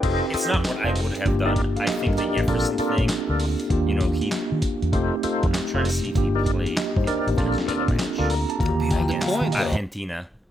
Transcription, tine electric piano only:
0.00 0.22 B4 medium
0.00 0.22 G5 medium
0.05 1.24 G4 medium
0.05 0.13 G#4 medium
0.12 1.28 A4 medium
1.25 1.56 A#3 medium
1.25 1.56 D4 medium
1.25 1.56 F4 medium
1.25 1.57 G4 medium
1.77 1.87 A4 medium
1.77 1.87 F5 medium
1.88 2.07 G4 medium
1.88 2.06 D#5 medium
2.07 2.37 D4 medium
2.07 2.36 A#4 medium
2.38 2.67 A#3 medium
2.38 2.67 G4 medium
2.47 3.68 C4 medium
2.47 3.68 D4 medium
2.47 3.69 F4 medium
2.47 3.69 A4 medium
3.70 4.90 A#3 medium
3.70 4.91 D4 medium
3.70 4.91 F4 medium
3.70 4.91 G4 medium
4.92 6.13 A3 medium
4.92 6.13 C4 medium
4.92 6.14 D#4 medium
4.92 6.14 G4 medium
6.15 6.75 A#3 medium
6.15 6.76 D4 medium
6.15 6.76 F4 medium
6.15 6.77 G4 medium
6.77 6.96 G4 medium
6.77 6.96 D#5 medium
6.96 7.07 D#4 medium
6.96 7.07 C5 medium
7.07 7.27 D4 medium
7.07 7.26 A#4 medium
7.28 7.57 A#3 medium
7.28 7.57 G4 medium
7.37 8.57 C4 medium
7.37 8.58 D4 medium
7.37 8.58 F4 medium
7.37 8.59 A4 medium
8.30 8.49 A#5 medium
8.50 8.60 A5 medium
8.60 9.77 D3 medium
8.60 9.77 A#3 medium
8.60 9.77 F4 medium
8.60 8.70 F#4 medium
8.60 8.79 A#5 medium
8.68 9.77 G4 medium
8.80 8.90 A5 medium
8.91 9.20 G5 medium
9.22 9.50 F5 medium
9.52 9.77 D#5 medium

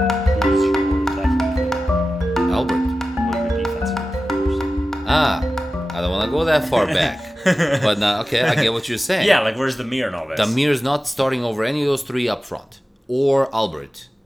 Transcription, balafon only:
0.00 0.27 G3 medium
0.27 0.76 C5 medium
0.44 0.75 D4 medium
0.44 0.92 G4 medium
0.76 0.92 D4 medium
1.24 1.56 C4 medium
1.41 1.89 E5 medium
1.57 1.89 C5 medium
1.89 2.21 F3 medium
2.21 2.69 A#4 medium
2.37 2.68 C4 medium
2.37 2.85 F4 medium
2.69 2.85 C4 medium
3.17 3.49 A#3 medium
3.34 3.82 D5 medium
3.50 3.82 A#4 medium
3.82 4.14 G3 medium
4.14 4.62 C5 medium
4.30 4.60 D4 medium
4.30 4.78 G4 medium
4.62 4.78 D4 medium
5.09 5.42 C4 medium
5.26 5.75 E5 medium
5.42 5.75 C5 medium
5.74 6.06 F3 medium
6.07 6.55 A#4 medium
6.23 6.54 C4 medium
6.23 6.71 F4 medium
6.55 6.71 C4 medium
7.03 7.36 A#3 medium
7.19 7.68 D5 medium
7.36 7.68 A#4 medium
7.68 8.00 G3 medium
8.00 8.48 C5 medium
8.16 8.47 D4 medium
8.16 8.64 G4 medium
8.49 8.65 D4 medium
8.97 9.29 C4 medium
9.14 9.62 E5 medium
9.29 9.61 C5 medium
9.61 9.93 F3 medium
9.94 10.42 A#4 medium
10.11 10.41 C4 medium
10.11 10.58 F4 medium
10.43 10.58 C4 medium
10.91 11.22 A#3 medium
11.07 11.55 D5 medium
11.23 11.55 A#4 medium

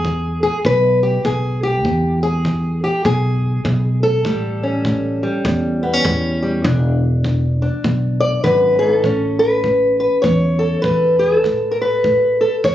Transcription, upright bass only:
0.00 0.47 E2 loud
0.65 1.16 B1 medium
1.25 1.85 B1 medium
1.85 2.87 E2 loud
3.05 3.56 B1 medium
3.65 4.25 B1 loud
4.25 5.27 A1 loud
5.45 5.96 E2 medium
6.05 6.66 E2 loud
6.65 7.67 E1 loud
7.84 8.36 B1 medium
8.44 9.04 G#1 medium
9.04 10.06 A1 loud
10.24 10.75 E2 medium
10.84 11.44 E2 medium
11.44 12.46 A1 loud
12.64 12.74 E2 medium

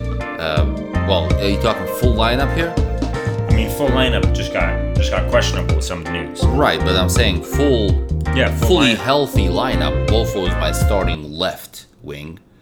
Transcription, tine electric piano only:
0.00 0.53 A3 medium
0.00 0.53 C4 medium
0.00 0.53 D4 medium
0.57 1.63 G3 medium
0.57 1.63 A3 medium
0.57 1.63 D#4 medium
0.95 1.13 D#5 loud
1.14 1.31 D5 medium
1.30 1.51 C5 medium
1.51 1.89 A#4 medium
1.88 2.22 C5 medium
2.24 3.30 F5 loud
3.47 6.01 C4 medium
3.47 3.57 C#4 medium
3.51 6.03 F4 medium
3.51 6.04 A5 medium
3.56 6.05 D4 medium
6.05 6.38 C4 soft
6.05 6.43 D4 soft
6.05 6.41 F4 soft
6.05 6.44 A4 medium
6.39 9.30 C4 medium
6.39 9.31 F4 medium
6.44 9.32 G4 medium
6.44 9.33 A#4 medium
9.33 11.14 C4 medium
9.33 11.14 D4 medium
9.37 11.14 F4 medium
9.37 11.14 A4 medium

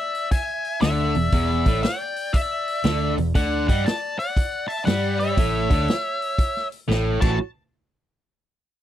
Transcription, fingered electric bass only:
0.82 1.13 D2 medium
1.16 1.32 E1 medium
1.32 1.64 E1 medium
1.66 1.82 A1 medium
2.84 3.16 D2 medium
3.18 3.34 E1 medium
3.35 3.66 D2 medium
3.69 3.84 G2 medium
4.87 5.34 G2 medium
5.37 5.68 A1 medium
5.71 5.87 D2 medium
6.89 7.19 A1 medium
7.22 7.38 A1 loud

